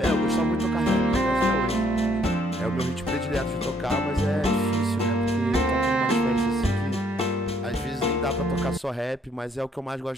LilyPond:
<<
  \new Staff \with { instrumentName = "Nylon-string guitar" } { \time 4/4 \key g \minor \tempo 4 = 109 << { <g c' f'>4 r8 <g c' f'>4 <g c' f'>4. | <c' d' a'>4 r8 <c' d' a'>4. <c' d' a'>4 | <bes f' a'>8 r8 <bes f' a'>8 r8 <bes f' a'>8 r8 <bes f' a'>4~ | <bes f' a'>4 <bes f' a'>4 r8 <bes f' a'>4. | } \\ { ees2 bes,2 | f2 f2 | g2 d2 | g2 d2 | } >> }
  \new Staff \with { instrumentName = "Cello" } { \time 4/4 \key g \minor bes4 bes4 c'4 a4 | f8 f4 r4. g4 | bes4 bes4 c'4 bes4 | g8 g4 r4. f4 | }
  \new Staff \with { instrumentName = "Upright bass" } { \clef bass \time 4/4 \key g \minor ees,2 bes,,2 | f,2 a,,4 f,8 g,8 | g,2 d,2 | g,2 d,2 | }
  \new DrumStaff \with { instrumentName = "Drums" } \drummode { \time 4/4 <bd ss sn>8 sn8 sn8 <bd sn>8 <bd ss sn>8 sn8 <ss sn>8 <bd sn>8 | <bd sn>8 sn8 <ss sn>8 <bd sn>8 <bd sn>8 <ss sn>8 sn8 <bd sn>8 | <bd ss sn>8 sn8 sn8 <bd sn>8 <bd ss sn>8 sn8 <ss sn>8 <bd sn>8 | <bd sn>8 sn8 <ss sn>8 <bd sn>8 <bd sn>8 <ss sn>8 sn8 <bd sn>8 | }
>>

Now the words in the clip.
É, eu gostava muito de tocar rap, eu gosto até hoje. É o meu ritmo predileto de tocar, mas é difícil, né? Porque eu toco numas festas assim que às vezes nem dá pra tocar só rap, mas é o que eu mais gosto